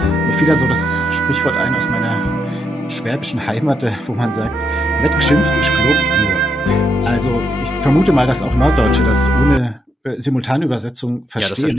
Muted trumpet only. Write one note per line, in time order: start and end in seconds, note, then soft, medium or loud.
0.00 0.11 F#4 medium
0.09 0.83 A#4 medium
0.82 2.51 B4 medium
4.16 4.54 G4 medium
4.53 5.30 A#4 medium
5.28 6.95 C5 loud
8.59 8.98 G4 medium
8.96 9.57 B4 medium